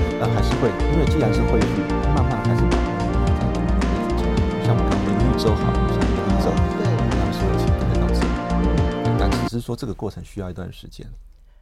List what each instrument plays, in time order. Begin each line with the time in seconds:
Already playing: analog polysynth A#2 A#3 F4 D5, analog synth pad F3 A#3 D4, tenor saxophone A4
0.11 synth arpeggio sound D4, closed hi-hat
0.24 analog polysynth A#2 A#3 F4 F5, analog synth bass A#2, synth arpeggio sound F4, closed hi-hat
0.34 tenor saxophone G4
0.38 analog synth bass A#1, synth arpeggio sound A#4, closed hi-hat
0.52 analog synth bass A#1, synth arpeggio sound F4, tenor saxophone F4, snare, clap, closed hi-hat
0.66 synth arpeggio sound D4, closed hi-hat
0.80 analog synth bass A#1, tenor saxophone A4, synth arpeggio sound A#4, open hi-hat
0.93 analog synth bass A#1, synth arpeggio sound D4, closed hi-hat
1.07 analog synth bass A#1, analog polysynth A#2 A#3 F4 F5, synth arpeggio sound A#3, tenor saxophone A#4, analog synth pad A5, kick, closed hi-hat
1.21 analog synth bass A#1, synth arpeggio sound D4, closed hi-hat, mid tom
1.34 analog synth bass A#1, synth arpeggio sound F4, closed hi-hat, mid tom
1.48 analog synth bass A#1, synth arpeggio sound A#4, closed hi-hat
1.62 analog synth bass A#1, synth arpeggio sound F4, snare, clap, closed hi-hat
1.76 synth arpeggio sound D4, closed hi-hat
1.89 analog synth bass A#1, tenor saxophone G4, synth arpeggio sound A#4, closed hi-hat
2.03 analog synth bass A#1, synth arpeggio sound D4, closed hi-hat
2.17 analog synth bass A#1, analog polysynth A#2 A#3 F4 F5, synth arpeggio sound A#3, tenor saxophone F4, kick, closed hi-hat
2.31 synth arpeggio sound D4, closed hi-hat
2.45 analog synth bass A#2, synth arpeggio sound F4, closed hi-hat
2.58 analog synth bass A#1, synth arpeggio sound A#4, closed hi-hat, mid tom
2.72 analog synth bass A#1, synth arpeggio sound F4, tenor saxophone F4, snare, clap, closed hi-hat
2.86 synth arpeggio sound D4, closed hi-hat
3.00 analog synth bass A#1, synth arpeggio sound A#4, open hi-hat
3.09 tenor saxophone G4
3.13 analog synth bass A#1, synth arpeggio sound D4, closed hi-hat
3.27 analog synth bass A#1, analog polysynth A#2 G3 F4 D#5, synth arpeggio sound G3, analog synth pad G3 D#4, kick, closed hi-hat
3.41 analog synth bass A#1, synth arpeggio sound A#3, closed hi-hat, mid tom
3.55 analog synth bass A#1, synth arpeggio sound D#4, closed hi-hat
3.68 analog synth bass A#1, synth arpeggio sound F4, closed hi-hat
3.82 analog synth bass A#1, synth arpeggio sound D#4, tenor saxophone F4, snare, clap, closed hi-hat
3.96 synth arpeggio sound A#3, closed hi-hat
4.10 analog synth bass A#1, synth arpeggio sound F4, closed hi-hat
4.19 tenor saxophone A4
4.23 analog synth bass A#1, synth arpeggio sound A#3, closed hi-hat
4.37 analog synth bass A#1, synth arpeggio sound G3, kick, snare, closed hi-hat
4.51 synth arpeggio sound A#3, closed hi-hat
4.65 analog synth bass A#2, analog polysynth A#2 G3 F4 F5, synth arpeggio sound D#4, closed hi-hat
4.74 tenor saxophone G4
4.78 analog synth bass A#1, synth arpeggio sound F4, closed hi-hat
4.92 analog synth bass A#1, synth arpeggio sound D#4, tenor saxophone F4, snare, clap, closed hi-hat
5.06 synth arpeggio sound A#3, closed hi-hat
5.19 analog synth bass A#1, synth arpeggio sound F4, open hi-hat
5.29 tenor saxophone G4
5.33 analog synth bass A#1, synth arpeggio sound A#3, closed hi-hat
5.47 analog synth bass A#1, analog polysynth A#2 G3 F4 F5, synth arpeggio sound G3, tenor saxophone G4, kick, closed hi-hat
5.61 analog synth bass A#1, synth arpeggio sound A#3, closed hi-hat, mid tom
5.75 analog synth bass A#1, synth arpeggio sound D#4, closed hi-hat, mid tom
5.88 analog synth bass A#1, synth arpeggio sound F4, closed hi-hat
6.02 analog synth bass A#1, synth arpeggio sound D#4, snare, clap, closed hi-hat
6.16 synth arpeggio sound A#3, closed hi-hat
6.29 analog synth bass A#1, synth arpeggio sound F4, tenor saxophone F4, closed hi-hat
6.43 analog synth bass A#1, synth arpeggio sound A#3, closed hi-hat
6.57 analog synth bass A#1, analog polysynth A#2 G3 F4 F5, synth arpeggio sound G3, kick, closed hi-hat
6.71 synth arpeggio sound A#3, closed hi-hat
6.85 analog polysynth A#2 G3 F4 D#5, analog synth bass A#2, synth arpeggio sound D#4, closed hi-hat
6.98 analog synth bass A#1, analog polysynth A#2 G3 F4 D#5, synth arpeggio sound F4, closed hi-hat, mid tom
7.12 analog synth bass A#1, synth arpeggio sound D#4, tenor saxophone F4, snare, clap, closed hi-hat
7.26 synth arpeggio sound A#3, closed hi-hat
7.40 analog synth bass A#1, synth arpeggio sound F4, open hi-hat
7.49 tenor saxophone G4
7.53 analog synth bass A#1, synth arpeggio sound A#3, closed hi-hat
7.67 analog synth bass A#1, analog polysynth A#2 A#3 F4 D5, synth arpeggio sound A#3, analog synth pad A#3 D4, kick, closed hi-hat
7.81 analog synth bass A#1, synth arpeggio sound D4, closed hi-hat, mid tom
7.95 analog synth bass A#1, synth arpeggio sound F4, closed hi-hat
8.09 analog synth bass A#1, synth arpeggio sound A#4, closed hi-hat
8.22 analog synth bass A#1, synth arpeggio sound F4, tenor saxophone F4, snare, clap, closed hi-hat
8.36 synth arpeggio sound D4, closed hi-hat
8.50 analog synth bass A#1, synth arpeggio sound A#4, closed hi-hat
8.59 tenor saxophone A4
8.64 analog synth bass A#1, synth arpeggio sound D4, closed hi-hat
8.77 analog synth bass A#1, synth arpeggio sound A#3, kick, snare, closed hi-hat
8.91 synth arpeggio sound D4, closed hi-hat
9.05 analog polysynth A#2 A#3 F4 F5, analog synth bass A#2, synth arpeggio sound F4, closed hi-hat
9.14 tenor saxophone G4
9.19 analog synth bass A#1, synth arpeggio sound A#4, closed hi-hat
9.32 analog synth bass A#1, tenor saxophone F4, synth arpeggio sound F4, snare, clap, closed hi-hat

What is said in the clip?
呃，还是会，因为既然是汇聚，它慢慢的还是把外面力量再重新汇聚进来。就像我们刚刚说一个绿洲，好，我们想一个绿洲，哦、对，然后让所有其实都会到这里，嗯，对，但只是说这个过程需要一段时间，